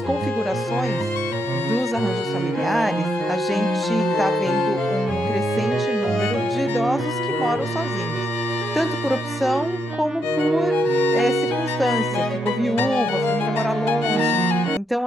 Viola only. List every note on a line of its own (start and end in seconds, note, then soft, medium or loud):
0.05 0.69 G#4 medium
0.67 1.95 F4 medium
1.94 2.11 F#4 medium
2.09 2.24 G#4 medium
2.25 2.31 F#4 medium
2.41 2.47 F4 medium
2.56 2.63 C4 medium
2.72 3.06 D#4 medium
3.04 3.21 F4 medium
3.20 3.53 F#4 medium
3.51 3.84 D#4 medium
3.83 4.01 F4 medium
3.99 4.16 F#4 medium
4.15 4.48 A4 medium
4.46 4.77 F4 medium
4.78 5.10 A4 medium
5.09 6.35 G#4 medium
6.35 7.01 F4 medium
6.99 7.15 D#4 medium
7.15 7.31 F4 medium
7.31 7.49 F#4 medium
7.48 7.65 G#4 medium
7.64 7.79 F4 medium
7.79 7.98 F#4 medium
7.96 8.12 G#4 medium
8.12 8.28 F#4 medium
8.29 8.63 F4 medium
8.61 8.78 G#4 medium
8.77 8.95 F#4 medium
8.93 9.09 F4 medium
9.10 9.25 D#4 medium
9.25 9.41 D4 medium
9.42 9.59 F#4 medium
9.57 9.89 F4 medium
9.90 10.05 D#4 medium
10.06 10.22 D4 medium
10.22 11.52 F#4 medium
11.50 12.13 D#4 medium
12.14 14.00 G#3 medium
14.03 14.66 A#3 medium
14.66 14.77 C#4 medium